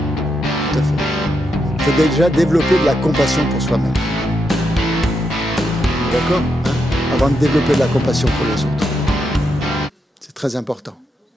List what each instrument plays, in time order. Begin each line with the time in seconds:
Already playing: fingered electric bass D2, overdriven electric guitar G2 D3
0.17 fingered electric bass D2, overdriven electric guitar G2 D3
0.43 fingered electric bass D2, overdriven electric guitar G2 D3 G3
0.71 fingered electric bass D2, overdriven electric guitar G2 D3
0.98 fingered electric bass D2, overdriven electric guitar G2 D3 G3
1.24 fingered electric bass D2, overdriven electric guitar G2 D3
1.53 fingered electric bass B1, overdriven electric guitar G2 D3
1.79 fingered electric bass C2, overdriven electric guitar C3 G3 C4
2.07 fingered electric bass C2, overdriven electric guitar C3 G3
2.34 fingered electric bass C2, overdriven electric guitar C3 G3
2.60 fingered electric bass C2, overdriven electric guitar C3 G3 C4
2.88 fingered electric bass C2, overdriven electric guitar C3 G3
3.14 fingered electric bass C2, overdriven electric guitar C3 G3 C4
3.41 fingered electric bass C2, overdriven electric guitar C3 G3
3.67 fingered electric bass C2, overdriven electric guitar C3 G3
3.95 fingered electric bass A1, overdriven electric guitar A2 E3 A3, kick, open hi-hat
4.22 fingered electric bass A1, overdriven electric guitar A2 E3
4.50 fingered electric bass A1, overdriven electric guitar A2 E3, snare, open hi-hat
4.77 fingered electric bass A1, overdriven electric guitar A2 E3 A3, kick
5.03 fingered electric bass A1, overdriven electric guitar A2 E3, kick, open hi-hat
5.30 fingered electric bass A1, overdriven electric guitar A2 E3 A3
5.57 fingered electric bass A1, overdriven electric guitar A2 E3, snare, open hi-hat
5.84 fingered electric bass E1, overdriven electric guitar E2 B2 E3, kick
6.11 fingered electric bass E1, overdriven electric guitar E2 B2 E3, open hi-hat
6.37 fingered electric bass E1, overdriven electric guitar E2 B2
6.65 fingered electric bass E1, overdriven electric guitar E2 B2, snare, open hi-hat
6.91 fingered electric bass E1, overdriven electric guitar E2 B2 E3, kick
7.19 fingered electric bass E1, overdriven electric guitar E2 B2, kick, open hi-hat
7.45 fingered electric bass E1, overdriven electric guitar E2 B2 E3
7.72 fingered electric bass E1, overdriven electric guitar E2 B2, snare, open hi-hat
8.00 overdriven electric guitar E2 B2, fingered electric bass E2
8.26 fingered electric bass D2, overdriven electric guitar G2 D3 G3, kick, open hi-hat
8.53 fingered electric bass D2, overdriven electric guitar G2 D3
8.80 fingered electric bass D2, overdriven electric guitar G2 D3, snare, open hi-hat
9.07 fingered electric bass D2, overdriven electric guitar G2 D3 G3, kick
9.34 fingered electric bass D2, overdriven electric guitar G2 D3, kick, open hi-hat
9.62 fingered electric bass D2, overdriven electric guitar G2 D3 G3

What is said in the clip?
Tout à fait. Il faut déjà développer de la compassion pour soi-même. On est d'accord hein Avant de développer de la compassion pour les autres. C'est très important.